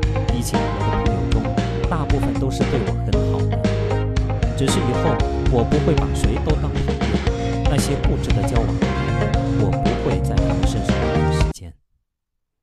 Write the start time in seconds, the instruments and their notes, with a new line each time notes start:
Already playing: fm electric piano G#2 D#4 A#4 C5 G#5
0.03 fingered electric bass G#1, muted clean electric guitar stroke, kick, closed hi-hat
0.16 clean electric guitar C4
0.28 fingered electric bass G#1, clean electric guitar A#3, kick, closed hi-hat
0.54 fingered electric bass G#1, clean electric guitar A#3, analog polysynth C4 D#4 A#4, fm electric piano F5 A#5, snare, closed hi-hat
0.68 fm electric piano G5 C6
0.80 fingered electric bass G#1, analog polysynth C4 D#4 A#4, muted clean electric guitar stroke, closed hi-hat
0.93 clean electric guitar G#3, fm electric piano A#5 D#6
1.05 fingered electric bass A#1, fm electric piano A#2 C#4 F4 A#4 F5, clean electric guitar A#3, kick, closed hi-hat
1.32 fingered electric bass A#1, muted clean electric guitar stroke, kick, closed hi-hat
1.45 clean electric guitar C4
1.57 fingered electric bass A#1, snare, closed hi-hat
1.84 fingered electric bass A#1, clean electric guitar C#4, kick, closed hi-hat
2.10 fingered electric bass A#1, muted clean electric guitar stroke, kick, closed hi-hat
2.23 clean electric guitar C#4
2.35 fingered electric bass A#1, clean electric guitar C4, closed hi-hat
2.61 fingered electric bass A#1, muted clean electric guitar stroke, snare, closed hi-hat
2.74 clean electric guitar A#3
2.87 fingered electric bass A#1, clean electric guitar A#3, closed hi-hat
3.12 fingered electric bass G#1, fm electric piano G#2 C4 G#4 A#4 D#5, clean electric guitar G#3, kick, closed hi-hat
3.39 fingered electric bass G#1, muted clean electric guitar stroke, closed hi-hat
3.52 clean electric guitar A#3
3.64 fingered electric bass G#1, snare, closed hi-hat
3.90 fingered electric bass G#1, clean electric guitar C4, analog polysynth C4 D#4 A#4, closed hi-hat
4.16 fingered electric bass G#1, muted clean electric guitar stroke, kick, closed hi-hat
4.30 clean electric guitar C4
4.43 fingered electric bass G#1, clean electric guitar A#3, kick, closed hi-hat
4.68 fingered electric bass G#1, clean electric guitar A#3, analog polysynth C4 D#4 A#4, fm electric piano A#5 D#6, snare, closed hi-hat
4.81 fm electric piano G5 C6
4.94 fingered electric bass G#1, analog polysynth C4 D#4 A#4, fm electric piano F5 A#5, muted clean electric guitar stroke, closed hi-hat
5.07 clean electric guitar G#3, fm electric piano D#5 G#5
5.19 fingered electric bass C#2, fm electric piano C#3 C#4 F4 G#4 F5, clean electric guitar C#4, kick, closed hi-hat
5.46 fingered electric bass C#2, muted clean electric guitar stroke, kick, closed hi-hat
5.59 clean electric guitar C4
5.72 fingered electric bass C#2, snare, closed hi-hat
5.97 fingered electric bass C#2, clean electric guitar C#4, kick, closed hi-hat
6.24 fingered electric bass C#2, muted clean electric guitar stroke, kick, closed hi-hat
6.36 clean electric guitar C#4
6.49 fingered electric bass C#2, clean electric guitar C4, kick, closed hi-hat
6.75 fingered electric bass C#2, muted clean electric guitar stroke, snare
6.88 clean electric guitar A#3, snare
7.01 fingered electric bass C#2, clean electric guitar A#3, snare
7.14 snare
7.26 fingered electric bass A#1, fm electric piano A#2 C#4 A#4 C5 F5, ambient pad C#3 A#3 F4 C5, clean electric guitar A#3, kick, crash
7.40 closed hi-hat
7.53 muted clean electric guitar stroke, closed hi-hat
7.65 clean electric guitar C4, kick, closed hi-hat
7.78 fingered electric bass A#1, snare
7.91 closed hi-hat
8.04 fingered electric bass C2, clean electric guitar C#4, kick, closed hi-hat
8.16 closed hi-hat
8.30 fingered electric bass A#1, muted clean electric guitar stroke, kick, closed hi-hat
8.43 clean electric guitar C#4, closed hi-hat
8.55 fingered electric bass A#1, clean electric guitar A#3, kick, closed hi-hat
8.69 closed hi-hat
8.82 fingered electric bass C2, clean electric guitar A#3, analog polysynth C#4 F4 C5, snare
8.95 analog polysynth C#4 F4 C5, closed hi-hat
9.07 fingered electric bass G#1, muted clean electric guitar stroke, open hi-hat
9.21 clean electric guitar G#3, closed hi-hat
9.33 fingered electric bass A#1, fm electric piano A#2 C#4 A#4 C5 F5, clean electric guitar A#3, kick, closed hi-hat
9.46 closed hi-hat
9.60 muted clean electric guitar stroke, closed hi-hat
9.73 clean electric guitar C4, closed hi-hat
9.85 fingered electric bass A#1, snare
9.99 closed hi-hat
10.11 fingered electric bass C2, clean electric guitar C#4, closed hi-hat
10.24 closed hi-hat
10.37 fingered electric bass A#1, fm electric piano C#4 A#4 C5 D#5, muted clean electric guitar stroke, kick, closed hi-hat
10.50 clean electric guitar C#4, closed hi-hat
10.63 fingered electric bass A#1, clean electric guitar C4, kick, closed hi-hat
10.76 closed hi-hat
10.89 fingered electric bass C2, analog polysynth C#4 F4 C5, muted clean electric guitar stroke, snare
11.02 clean electric guitar A#3, analog polysynth D#4 G4 A#4, closed hi-hat
11.14 fingered electric bass D#2, fm electric piano D#3 D#4 G4 A#4 G5, ambient pad D#3 G3 A#3 G4, clean electric guitar A#3, open hi-hat
11.28 closed hi-hat
11.40 clean electric guitar D#4, kick, closed hi-hat